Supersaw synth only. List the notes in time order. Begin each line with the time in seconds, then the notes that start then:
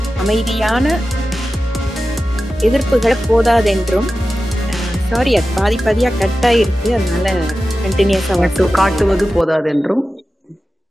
0.16 A#3 C#4 G#4 C5 F5
0.80 A#3 C#4 G#4 C5 F5
1.11 A#3 C#4 G#4 C5 F5
1.86 A#3 C#4 G#4 C5 G#5
2.17 G#3 D#4 F#4 F5
2.50 G#3 D#4 F#4 C#5 D#5
2.81 G#3 D#4 F#4 C#5 F5
3.24 G#3 D#4 F#4 C#5 F5
3.56 G#3 D#4 F#4 C#5 F5
4.20 G#3 D#4 F#4 C#5 F5
4.51 G#3 D#4 F#4 C#5 F5
5.37 A#3 E4 G4 C5 G5
5.90 A#3 E4 G4 C5 D5
6.22 A#3 E4 G4 C5 E5
6.64 A#3 E4 C5 E5
6.97 A#3 E4 G4 C5 E5
7.61 A#3 E4 G4 C5 E5
7.92 A#3 E4 G4 C5 E5
8.67 A#3 E4 G4 C5 G5
8.98 G#3 D#4 F4 C5
9.31 G#3 D#4 F4 C5 D#5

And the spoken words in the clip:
அமைதியான எதிர்ப்புகள் போதாதென்றும் சாரி அது பாதி பாதியா கட் ஆயிருக்கு. அதனால கண்டினியூஸா காட்டுவது போதாதென்றும்